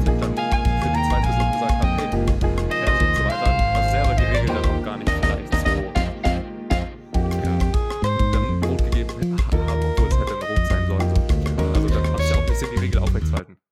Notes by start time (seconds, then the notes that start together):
Already playing: C3 D#3 G#4
0.06 A#1 F3 G#3 A#3 D#4 G#4, kick, ride
0.23 cross-stick
0.37 F5 G#5, ride
0.52 F5 G#5, kick, cross-stick, ride
0.65 A#1, kick, ride
0.82 D#2, cross-stick
0.94 G5 A#5, ride
1.10 G#1, kick, cross-stick, ride
1.23 A#1 F5 G#5, kick, ride
1.40 cross-stick
1.53 ride
1.69 kick, cross-stick, ride
1.82 F2 D#5 G5, kick, ride
1.98 cross-stick
2.12 F#1 F3 A#3 D#4 G4, ride
2.27 kick, cross-stick, ride
2.41 F1 F3 A#3 D#4 G#4, kick, ride
2.58 cross-stick
2.71 C5 D#5, ride
2.87 C5 D#5, kick, cross-stick, ride
3.00 D#2, kick, ride
3.16 C2, cross-stick
3.29 C5 F5, ride
3.46 C2, kick, cross-stick, ride
3.59 G#1, kick, ride
3.75 cross-stick
3.88 ride
4.04 kick, cross-stick, ride
4.18 C5 D#5, kick, ride
4.34 A#4 D5, cross-stick
4.47 D#2 D3 F3 A#3 D#4 G4 C5, ride
4.64 kick, cross-stick, ride
5.06 D#2 A#3 D4 D#4 A#4 D5 D#5, kick, snare
5.23 D#2 A#3 D4 D#4 A#4 D5 D#5, kick, snare
5.52 D#2 A#3 D4 D#4 A#4 D5 D#5, kick, snare
5.65 D#2 A#3 D4 D#4 A#4 D5 D#5, kick, snare
5.95 F2 D#3 G#3 A#3 C4 D#4 F4 C5 D#5 F5, kick, snare
6.24 F2 C4 D#4 F4 C5 D#5 F5, kick, snare
6.70 F2 C4 D#4 F4 C5 D#5 F5, kick, snare
7.13 F2 F3 A#3 D#4 G4, kick, ride
7.31 cross-stick
7.43 F2, ride
7.60 kick, cross-stick, ride
7.74 G#4, kick, ride
7.90 cross-stick
8.02 G#2 C5, cross-stick, ride
8.19 G#2, kick, ride
8.33 kick, cross-stick, ride
8.49 F2
8.62 F3 A#3 D#4 G#4, cross-stick, ride
8.79 kick, ride
8.92 kick, cross-stick, ride
9.09 cross-stick
9.21 F3, ride
9.38 kick, cross-stick, ride
9.52 D#2 F3 A#3 D#4 A#4, kick, ride
9.68 cross-stick
9.82 ride
9.97 C2, kick, cross-stick, ride
10.11 C5, kick, ride
10.27 cross-stick
10.41 D#5, ride
10.56 F2, kick, ride
10.70 F2, kick, cross-stick, ride
10.99 F3 A#3 D#4 G4, cross-stick, ride
11.16 kick, ride
11.29 D2, kick, cross-stick, ride
11.46 cross-stick
11.58 D#2 G#3 C#4 F#4 A#4, ride
11.75 D#3, kick, cross-stick, ride
11.88 D#2 C5, kick, ride
12.04 cross-stick
12.17 D#2 C#5, ride
12.34 kick, cross-stick, ride
12.48 A#4, kick, ride
12.64 cross-stick
12.76 F#2, cross-stick, ride
12.93 F#2, kick, ride
13.07 kick, cross-stick, ride
13.21 D#2
13.36 G#3 C#4 F#4 A#4, cross-stick, ride